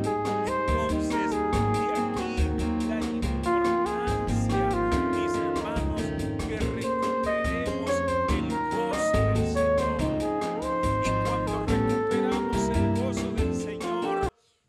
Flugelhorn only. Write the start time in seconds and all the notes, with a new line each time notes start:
0.06 G#4
0.48 C5
1.12 A#4
1.32 G#4
2.19 F#4
3.45 F4
3.86 G#4
4.52 G4
4.73 F4
5.61 D#4
6.83 C5
7.26 D#5
7.88 C#5
8.08 C5
8.51 A#4
8.92 D#5
9.55 C#5
9.79 C5
10.22 G#4
10.62 C5
11.47 G#4
11.68 A4
12.32 A#4
13.83 F4
14.05 G4